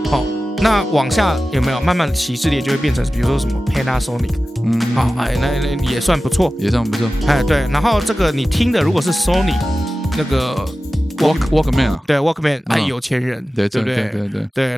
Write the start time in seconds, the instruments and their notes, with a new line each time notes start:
Already playing: fm electric piano G#3 D#4 F#4 B4
0.04 analog synth bass G#1, fm electric piano G#3 D#4 F#4 B4, kick, snare
0.58 analog synth bass G#1, fm electric piano G#3 D#4 F#4 B4, kick, snare, crash
1.11 analog synth bass D#2, fm electric piano A#3 D#4 F#4 C#5, kick, closed hi-hat, crash, shaker
1.28 shaker
1.37 closed hi-hat
1.54 analog synth bass C#2, kick, closed hi-hat, shaker
1.63 snare, clap, closed hi-hat, shaker
1.82 analog synth bass D#2, shaker
1.91 open hi-hat
2.07 analog synth bass C#2, kick, closed hi-hat, shaker
2.17 closed hi-hat, shaker
2.35 shaker
2.44 fm electric piano A#3 D#4 F#4 C#5, kick, closed hi-hat
2.61 closed hi-hat, shaker
2.69 snare, clap, closed hi-hat, shaker
2.87 analog synth bass C#2, shaker
2.97 analog synth bass F#1, closed hi-hat
3.13 analog synth bass G#1, closed hi-hat, shaker
3.23 analog synth bass A#1, fm electric piano G#3 D#4 F4 A#4, kick, closed hi-hat, shaker
3.41 shaker
3.50 closed hi-hat
3.67 analog synth bass A#1, kick, closed hi-hat, shaker
3.76 snare, clap, closed hi-hat, shaker
3.93 analog synth bass G#1, shaker
4.03 open hi-hat
4.19 analog synth bass A#1, kick, closed hi-hat, shaker
4.29 analog synth bass A#1, kick, closed hi-hat, shaker
4.47 shaker
4.56 analog synth bass A#2, closed hi-hat
4.73 closed hi-hat, shaker
4.81 snare, clap, closed hi-hat, shaker
4.99 analog synth bass A#2, kick, shaker
5.09 closed hi-hat
5.26 analog synth bass F1, closed hi-hat, shaker
5.35 analog synth bass F#1, fm electric piano F#3 C#4 F4 A#4, kick, closed hi-hat, shaker
5.53 shaker
5.62 closed hi-hat
5.79 analog synth bass F1, kick, closed hi-hat, shaker
5.87 snare, clap, closed hi-hat, shaker
6.06 analog synth bass F#1, shaker
6.15 open hi-hat
6.32 analog synth bass F1, kick, closed hi-hat, shaker
6.42 closed hi-hat, shaker
6.59 shaker
6.68 kick, closed hi-hat
6.85 closed hi-hat, shaker
6.94 snare, clap, closed hi-hat, shaker
7.12 analog synth bass F1, shaker
7.21 analog synth bass G#1, fm electric piano G#3 D#4 F#4 A#4, closed hi-hat
7.30 fm electric piano B4
7.38 analog synth bass F#1, closed hi-hat, shaker
7.48 analog synth bass G#1, kick, closed hi-hat, shaker
7.65 shaker
7.75 closed hi-hat, shaker
7.92 analog synth bass F#1, kick, closed hi-hat, shaker
8.01 snare, clap, closed hi-hat, shaker
8.18 analog synth bass G#1, shaker
8.27 open hi-hat, shaker
8.45 analog synth bass G#1, kick, closed hi-hat, shaker
8.54 analog synth bass F#2, kick, snare, closed hi-hat, shaker
8.71 shaker
8.80 analog synth bass G#2, snare, closed hi-hat, shaker
8.97 snare, closed hi-hat, shaker
9.07 fm electric piano G#5, snare, closed hi-hat, shaker
9.24 analog synth bass G#1, shaker
9.34 analog synth bass G#1, fm electric piano F#5, snare, open hi-hat
9.51 analog synth bass C#2, snare, closed hi-hat, shaker
9.60 analog synth bass D#2, fm electric piano F#3 A#3 C#4 D#4 A#4, kick, closed hi-hat, crash, tambourine, shaker
9.77 shaker
9.87 closed hi-hat, tambourine
10.04 analog synth bass D#2, kick, closed hi-hat, shaker
10.13 snare, clap, closed hi-hat, tambourine, shaker
10.31 analog synth bass C#2, shaker
10.40 open hi-hat, tambourine, shaker
10.57 analog synth bass D#2, kick, closed hi-hat, shaker
10.66 closed hi-hat, tambourine, shaker
10.83 analog synth bass C#2, shaker
10.93 analog synth bass C#2, kick, closed hi-hat, tambourine
11.10 closed hi-hat, shaker
11.19 snare, clap, closed hi-hat, tambourine, shaker
11.37 analog synth bass A#1, shaker
11.46 analog synth bass F#1, closed hi-hat
11.63 analog synth bass G#1, closed hi-hat, shaker
11.73 analog synth bass A#1, fm electric piano G#3 A#3 D#4 F4 A#4, kick, closed hi-hat, tambourine, shaker
11.89 shaker